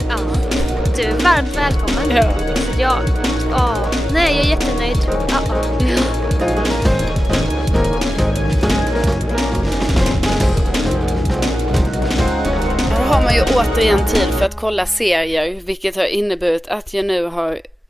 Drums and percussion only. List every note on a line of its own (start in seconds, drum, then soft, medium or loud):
0.00 kick medium
0.00 cross-stick soft
0.00 closed hi-hat medium
0.09 closed hi-hat soft
0.17 closed hi-hat medium
0.17 closed hi-hat loud
0.27 snare medium
0.34 kick loud
0.34 closed hi-hat medium
0.43 closed hi-hat soft
0.51 snare loud
0.51 closed hi-hat loud
0.51 closed hi-hat medium
0.60 cross-stick soft
0.68 closed hi-hat medium
0.76 cross-stick soft
0.76 closed hi-hat soft
0.85 kick loud
0.85 closed hi-hat medium
0.85 closed hi-hat loud
0.94 cross-stick soft
0.94 snare medium
0.94 closed hi-hat soft
1.02 closed hi-hat medium
1.11 snare soft
1.11 closed hi-hat soft
1.20 snare loud
1.20 closed hi-hat loud
1.20 closed hi-hat medium
1.37 kick medium
1.37 closed hi-hat medium
1.45 snare soft
1.54 closed hi-hat loud
1.54 closed hi-hat medium
1.63 snare soft
1.70 kick loud
1.70 snare soft
1.70 closed hi-hat medium
1.79 closed hi-hat soft
1.87 snare loud
1.87 closed hi-hat medium
1.87 closed hi-hat loud
2.04 closed hi-hat medium
2.04 open hi-hat medium
2.22 kick loud
2.22 closed hi-hat medium
2.30 cross-stick soft
2.30 snare soft
2.30 closed hi-hat soft
2.39 closed hi-hat medium
2.47 closed hi-hat soft
2.56 snare loud
2.56 closed hi-hat loud
2.56 closed hi-hat medium
2.73 kick medium
2.73 cross-stick soft
2.73 closed hi-hat medium
2.82 closed hi-hat soft
2.90 closed hi-hat medium
2.98 snare soft
3.07 kick loud
3.07 closed hi-hat medium
3.16 closed hi-hat soft
3.24 snare loud
3.24 closed hi-hat medium
3.33 cross-stick soft
3.40 closed hi-hat medium
3.50 cross-stick soft
3.50 closed hi-hat soft
3.58 kick loud
3.58 closed hi-hat medium
3.67 cross-stick soft
3.67 snare medium
3.67 closed hi-hat soft
3.75 closed hi-hat medium
3.84 snare soft
3.84 closed hi-hat soft
3.92 snare loud
3.92 closed hi-hat medium
3.92 closed hi-hat loud
4.09 kick medium
4.09 closed hi-hat medium
4.18 snare soft
4.26 closed hi-hat medium
4.35 snare soft
4.43 kick loud
4.43 snare soft
4.43 closed hi-hat medium
4.52 closed hi-hat soft
4.60 snare loud
4.60 closed hi-hat medium
4.78 closed hi-hat medium
4.78 open hi-hat medium
4.95 kick loud
4.95 closed hi-hat medium
5.03 cross-stick soft
5.03 snare soft
5.03 closed hi-hat soft
5.12 closed hi-hat medium
5.20 closed hi-hat soft
5.28 snare loud
5.28 closed hi-hat medium
5.46 kick medium
5.46 cross-stick soft
5.46 closed hi-hat medium
5.55 closed hi-hat soft
5.63 closed hi-hat medium
5.72 snare soft
5.80 kick loud
5.80 closed hi-hat medium
5.88 closed hi-hat soft
5.97 snare loud
5.97 closed hi-hat medium
6.05 cross-stick soft
6.14 closed hi-hat medium
6.22 cross-stick soft
6.22 closed hi-hat soft
6.31 kick loud
6.31 closed hi-hat medium
6.31 closed hi-hat loud
6.39 cross-stick soft
6.39 snare medium
6.39 closed hi-hat soft
6.48 closed hi-hat medium
6.57 snare soft
6.57 closed hi-hat soft
6.64 snare loud
6.64 closed hi-hat medium
6.64 closed hi-hat loud
6.82 kick medium
6.82 closed hi-hat medium
6.91 snare soft
6.99 closed hi-hat medium
7.08 snare soft
7.16 kick loud
7.16 snare soft
7.16 closed hi-hat medium
7.25 closed hi-hat soft
7.33 snare loud
7.33 closed hi-hat medium
7.50 closed hi-hat medium
7.50 open hi-hat medium
7.67 kick loud
7.67 closed hi-hat medium
7.67 closed hi-hat loud
7.76 cross-stick soft
7.76 snare soft
7.76 closed hi-hat soft
7.84 closed hi-hat medium
7.93 closed hi-hat soft
8.01 snare loud
8.01 closed hi-hat loud
8.01 closed hi-hat medium
8.18 kick medium
8.18 cross-stick soft
8.18 closed hi-hat medium
8.27 closed hi-hat soft
8.36 closed hi-hat loud
8.36 closed hi-hat medium
8.44 snare soft
8.53 kick loud
8.53 closed hi-hat medium
8.61 closed hi-hat soft
8.69 snare loud
8.69 closed hi-hat medium
8.69 closed hi-hat loud
8.78 cross-stick soft
8.87 snare loud
8.87 closed hi-hat medium
8.95 cross-stick soft
8.95 snare medium
8.95 closed hi-hat medium
8.99 snare medium
8.99 closed hi-hat medium
9.04 kick loud
9.04 closed hi-hat loud
9.04 closed hi-hat medium
9.12 cross-stick soft
9.12 snare medium
9.12 closed hi-hat soft
9.21 closed hi-hat medium
9.29 closed hi-hat soft
9.38 snare loud
9.38 closed hi-hat loud
9.38 closed hi-hat medium
9.55 kick medium
9.55 cross-stick soft
9.55 closed hi-hat medium
9.63 snare soft
9.72 snare medium
9.72 closed hi-hat loud
9.80 snare soft
9.80 snare medium
9.89 kick loud
9.89 snare medium
9.89 snare soft
9.89 closed hi-hat medium
9.98 snare medium
9.98 closed hi-hat soft
10.06 snare medium
10.06 closed hi-hat medium
10.06 closed hi-hat loud
10.15 kick medium
10.15 closed hi-hat soft
10.23 snare loud
10.23 closed hi-hat medium
10.32 snare medium
10.40 kick loud
10.40 closed hi-hat medium
10.40 closed hi-hat loud
10.40 crash loud
10.48 snare soft
10.48 closed hi-hat soft
10.57 kick loud
10.57 closed hi-hat medium
10.66 closed hi-hat soft
10.74 snare loud
10.74 closed hi-hat medium
10.74 closed hi-hat loud
10.91 closed hi-hat medium
11.00 closed hi-hat soft
11.08 closed hi-hat medium
11.08 closed hi-hat loud
11.16 snare soft
11.25 kick medium
11.25 closed hi-hat medium
11.34 cross-stick soft
11.34 closed hi-hat soft
11.42 snare loud
11.42 closed hi-hat loud
11.42 closed hi-hat medium
11.59 closed hi-hat medium
11.68 cross-stick soft
11.68 closed hi-hat soft
11.76 kick loud
11.76 closed hi-hat loud
11.76 closed hi-hat medium
11.85 snare medium
11.85 closed hi-hat soft
11.93 cross-stick soft
11.93 closed hi-hat medium
12.02 snare soft
12.02 closed hi-hat soft
12.11 snare loud
12.11 closed hi-hat loud
12.19 cross-stick medium
12.28 closed hi-hat medium
12.45 closed hi-hat medium
12.53 cross-stick medium
12.53 snare soft
12.62 snare soft
12.62 closed hi-hat medium
12.70 closed hi-hat soft
12.79 snare loud
12.79 closed hi-hat loud
12.79 closed hi-hat medium
12.87 kick loud
12.87 cross-stick medium
12.96 closed hi-hat medium
12.96 open hi-hat medium
13.13 kick loud
13.13 closed hi-hat medium
13.21 snare soft
13.21 closed hi-hat soft
13.30 kick loud
13.30 closed hi-hat medium
13.38 closed hi-hat soft
13.47 snare loud
13.47 closed hi-hat loud
13.47 closed hi-hat medium
13.64 closed hi-hat medium
13.72 closed hi-hat soft
13.81 closed hi-hat loud
13.81 closed hi-hat medium
13.90 snare soft
13.98 kick medium
13.98 closed hi-hat medium
14.07 cross-stick soft
14.07 closed hi-hat soft
14.15 snare loud
14.15 closed hi-hat medium
14.32 closed hi-hat medium
14.41 cross-stick soft
14.41 closed hi-hat soft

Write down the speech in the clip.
Ja, du är varmt välkommen. Ja. Alltså jag, ja, nej jag är jättenöjd. Ja, ja. Mm. Man ju återigen tid för att kolla serier, vilket har inneburit att jag nu har